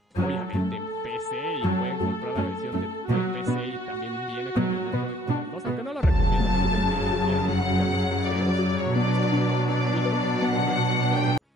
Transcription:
0.17 F#2 F#3 A4
0.54 F#2 A3
1.64 F#2 F#3
2.00 F#2 A3 F#4
2.36 F#2 A3 C#4
2.73 F#2 A3 C#4
3.10 B2 F#3 B3 F#4
3.47 B2 B3 D4
4.56 B2 F#3 B3
4.93 B2 B3 B4
5.29 B2 D4
5.66 B2 B3 F#4
6.02 F#2 C#3 F#3 A5, taiko, impact
6.40 A3
6.77 A3
7.13 F#4
7.49 F#3 F#5
8.23 D5
8.59 F#4
8.78 C#5
8.95 B2 B3 D4 D5
9.32 D4
9.69 D4 D5
10.05 B4
10.42 B3 F#5
11.14 G5

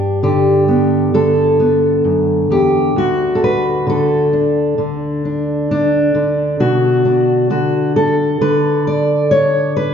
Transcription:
Already playing: G2 D4 G4
0.23 D3 G4
0.68 B3
1.14 D3 A4
1.60 B3
2.04 F#2
2.50 E2 G4
2.96 D2 F#4
3.35 A4
3.44 B4
3.87 D3 A4
4.33 D4
4.78 D3
5.25 D4
5.71 D4
6.15 D3
6.60 B2 F#4
7.05 D4
7.50 D3 F#4
7.96 A4
8.41 D3 B4
8.87 D5
9.31 C#5
9.77 B4

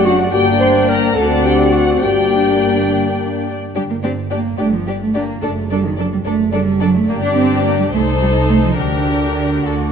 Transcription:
Already playing: F#1 F#2 A3 D4
0.05 F#3 D4 F#4 D5 F#5
0.20 A3 F#4 D5 F#5
0.33 G1 G2 A#3 D4 G4 D5 G5
0.60 C5 C6
0.89 A#4 A#5
1.15 D2 C4 D4 F#4 A4 D5 F#5 A5
1.44 G4 G5
1.72 F#4 F#5
2.01 G1 G2 A#3 D4 G4 D5 G5
3.75 G1 G3 D4 G4 D5
3.89 A#3
4.02 C4 D4 G4 D5
4.30 A#3 D4 G4 D5
4.58 G1 A3 D4 G4 D5
4.73 F3
4.87 G3 D4 G4 D5
5.01 A3
5.14 A#3 D4 G4 D5
5.42 F#1 A3 D4 A4 D5
5.70 G3 D4 A4 D5
5.84 D#3
5.97 F#3 D4 A4 D5
6.12 G3
6.25 F#1 A3 D4 A4 D5
6.53 G3 D4 A4 D5
6.80 F#3 D4 A4 D5
6.95 A3
7.08 G1 A#3 D4 G4 D5
7.23 D4
7.37 C4
7.65 A#3
7.79 G3
7.92 C2 A3 D#4 A4 C5
8.21 G3
8.50 A3
8.64 F3
8.78 D2 D3 D4 G4 A#4
9.65 D2 D4 F#4 A4

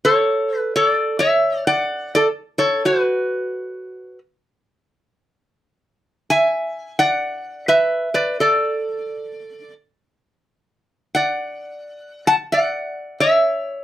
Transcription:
0.05 A4 C#5
0.58 B4
0.76 A4 C#5
0.88 D5
1.19 C#5 E5
1.67 D5 F#5
2.15 A4 D5
2.58 A4 C#5
2.85 F#4 B4
6.30 E5 G#5
6.99 D5 F#5
7.68 B4 E5
8.14 B4 D5
8.40 A4 D5
11.15 D5 F#5
12.27 F#5 A5
12.52 D5 F#5
13.20 C#5 E5

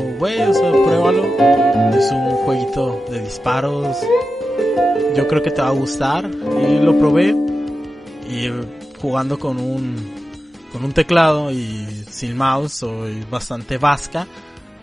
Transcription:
Already playing: A2 A4
0.37 A2 G4 C5
0.54 G4 C5
0.72 C#4 G4 C5
0.87 A2 E4 A4
1.04 E4 A4
1.22 C#4 E4 A4
1.38 B2 C#4 F4
1.57 C#4 F4
1.73 A2 C#4 F4
1.91 G2 G4
2.24 B3
2.42 G2
2.77 B4
2.93 G2
3.47 G2 B4
3.83 F4
4.02 D2 C5
4.40 D4
4.58 D2 A4
4.76 F4
4.89 A4
4.95 D4 A4
5.16 D2 D5
5.56 D4
5.77 D2 D4
6.41 D2
6.46 D3
6.50 D4
6.56 F#4
6.63 D5

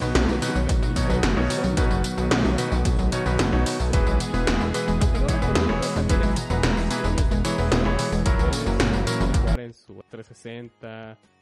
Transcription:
Already playing: D#3 F#3 B3 F#4
0.01 B1 B2 B3 D#4 F#4 B4, tambourine
0.15 B1 B2, snare, closed hi-hat, tambourine
0.28 B1 D#4, tambourine
0.42 B2 D#4 F#4 B4, closed hi-hat, tambourine
0.55 B1 F#3, tambourine
0.69 B1 B2, kick, closed hi-hat, tambourine
0.83 B1 F#3, tambourine
0.96 B2 D#4 F#4 C#5, kick, closed hi-hat, tambourine
1.09 B1 B2 B3 D#4 F#4 B4, tambourine
1.23 F#1 B2, snare, closed hi-hat, tambourine
1.36 B1 B2 D#4 F#4 C#5
1.50 B2, open hi-hat, tambourine
1.63 B1 F#3, tambourine
1.77 B1 B2 D#4 F#4 B4, kick, closed hi-hat, tambourine
1.90 F#1 F#3, tambourine
2.04 B2, closed hi-hat, tambourine
2.17 B1 B2 B3 D#4 F#4 B4, tambourine
2.31 B1 B2, snare, closed hi-hat, tambourine
2.45 B1 D#4, tambourine
2.58 B2 D#4 F#4 B4, closed hi-hat, tambourine
2.72 B1 F#3, tambourine
2.85 B1 B2, kick, closed hi-hat, tambourine
2.99 B1 F#3, tambourine
3.12 B2 D#4 F#4 C#5, closed hi-hat, tambourine
3.26 B1 B2 B3 D#4 F#4 B4, tambourine
3.39 F#1 B2, snare, closed hi-hat, tambourine
3.53 B1 B2 D#4 F#4 C#5
3.66 B2, open hi-hat, tambourine
3.80 B1 F#3, tambourine
3.93 E1 B2 E3 G#3 E4 G#4 B4, kick, closed hi-hat, tambourine
4.06 B1 G#3, tambourine
4.20 B2, closed hi-hat, tambourine
4.34 E1 E3 B3 E4 G#4 B4, tambourine
4.47 E1 B2, snare, closed hi-hat, tambourine
4.61 E1 E4, tambourine
4.74 B2 E3 E4 G#4 B4, closed hi-hat, tambourine
4.88 E1 G#3, tambourine
5.01 E1 B2, kick, closed hi-hat, tambourine
5.15 E1 G#3, tambourine
5.28 B2 E3 E4 G#4 C#5, kick, closed hi-hat, tambourine
5.42 E1 E3 B3 E4 G#4 B4, tambourine
5.55 E2 B2, snare, closed hi-hat, tambourine
5.69 E1 E3 E4 G#4 C#5
5.82 B2, open hi-hat, tambourine
5.96 E1 G#3, tambourine
6.09 E1 B2 E3 E4 G#4 B4 A#5, kick, closed hi-hat, tambourine
6.23 B1 G#3, tambourine
6.36 B2, closed hi-hat, tambourine
6.50 E1 E3 B3 E4 G#4 B4, tambourine
6.63 E1 B2, snare, closed hi-hat, tambourine
6.77 E1 E4, tambourine
6.91 B2 E3 E4 G#4 B4, closed hi-hat, tambourine
7.04 E1 G#3, tambourine
7.18 E1 B2, kick, closed hi-hat, tambourine
7.31 E1 G#3, tambourine
7.45 B2 E3 E4 G#4 C#5, closed hi-hat, tambourine
7.58 E1 E3 B3 E4 G#4 B4, tambourine
7.72 E1 B2, snare, closed hi-hat, tambourine
7.85 E1 E3 E4 G#4 C#5
7.99 B2, open hi-hat, tambourine
8.12 E1 G#3, tambourine
8.26 F#1 A#2 F#3 C#4 E4 F#4 A#4, kick, closed hi-hat, tambourine
8.39 C#2 E3, tambourine
8.53 A#2, closed hi-hat, tambourine
8.66 F#1 F#3 E4 F#4 A#4, tambourine
8.80 F#1 A#2, snare, closed hi-hat, tambourine
8.93 F#1 A#3, tambourine
9.07 A#2 F#3 E4 F#4 A#4, closed hi-hat, tambourine
9.20 F#1 E3, tambourine
9.34 F#1 A#2, kick, closed hi-hat, tambourine
9.47 F#1 E3, tambourine

